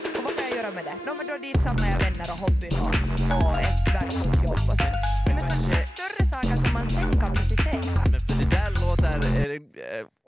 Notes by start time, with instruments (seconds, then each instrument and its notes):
Already playing: analog synth pad G#3 G4 C5, riser
0.05 snare, closed hi-hat
0.15 snare, closed hi-hat
0.28 snare
0.38 snare, open hi-hat
0.52 snare, closed hi-hat
0.61 swell
1.54 wobble bass F1, kick, closed hi-hat, tambourine, impact
1.68 closed hi-hat
1.78 open hi-hat, tambourine, high woodblock
1.91 closed hi-hat, tambourine
2.01 kick, clap, closed hi-hat, tambourine
2.15 closed hi-hat
2.24 open hi-hat, tambourine
2.38 closed hi-hat, tambourine
2.48 kick, closed hi-hat
2.61 closed hi-hat
2.70 wobble bass F1, open hi-hat, tambourine
2.84 closed hi-hat, tambourine
2.94 kick, clap, closed hi-hat, tambourine
3.07 closed hi-hat
3.17 wobble bass F1, open hi-hat, tambourine
3.31 synth bell G#5, tambourine, high woodblock
3.40 synth bell G#5, kick, closed hi-hat, tambourine
3.54 synth bell F5, closed hi-hat
3.64 fm bass F1, clap, open hi-hat, tambourine, high woodblock
3.77 closed hi-hat, tambourine
3.87 kick, clap, closed hi-hat, tambourine
4.01 wobble bass F2, closed hi-hat
4.10 open hi-hat, tambourine
4.24 wobble bass F1, closed hi-hat, tambourine
4.33 kick, closed hi-hat, tambourine
4.47 closed hi-hat
4.57 fm bass G#1, open hi-hat, tambourine
4.70 closed hi-hat, tambourine
4.80 fm bass G1, synth bell F5, kick, clap, closed hi-hat, tambourine
4.94 synth bell F5, closed hi-hat, high woodblock
5.02 synth bell G#5, open hi-hat, tambourine, high woodblock
5.16 closed hi-hat, tambourine
5.26 wobble bass F1, kick, closed hi-hat, tambourine
5.40 closed hi-hat
5.49 open hi-hat, tambourine, high woodblock
5.63 closed hi-hat, tambourine
5.73 kick, clap, closed hi-hat, tambourine
5.87 closed hi-hat
5.96 open hi-hat, tambourine
6.10 closed hi-hat, tambourine
6.20 kick, closed hi-hat
6.33 closed hi-hat
6.43 wobble bass F1, open hi-hat, tambourine
6.56 closed hi-hat, tambourine
6.66 kick, clap, closed hi-hat, tambourine
6.80 closed hi-hat
6.89 wobble bass F1, open hi-hat, tambourine
7.03 tambourine, high woodblock
7.13 kick, closed hi-hat, tambourine
7.26 closed hi-hat
7.35 fm bass F1, clap, open hi-hat, tambourine, high woodblock
7.49 closed hi-hat, tambourine
7.59 kick, clap, closed hi-hat
7.73 wobble bass F2, closed hi-hat
7.82 open hi-hat, tambourine
7.96 fm bass F1, closed hi-hat, tambourine
8.06 kick, closed hi-hat, tambourine
8.19 closed hi-hat
8.28 wobble bass F1, open hi-hat, tambourine
8.42 kick, closed hi-hat, tambourine
8.52 fm bass F1, kick, clap, closed hi-hat, tambourine
8.66 closed hi-hat, high woodblock
8.75 fm bass F1, open hi-hat, tambourine, high woodblock
8.89 closed hi-hat, tambourine
8.99 wobble bass F1, analog synth pad G#3 F4 C5, kick, closed hi-hat, tambourine
9.12 closed hi-hat
9.22 open hi-hat, tambourine, high woodblock
9.35 closed hi-hat, tambourine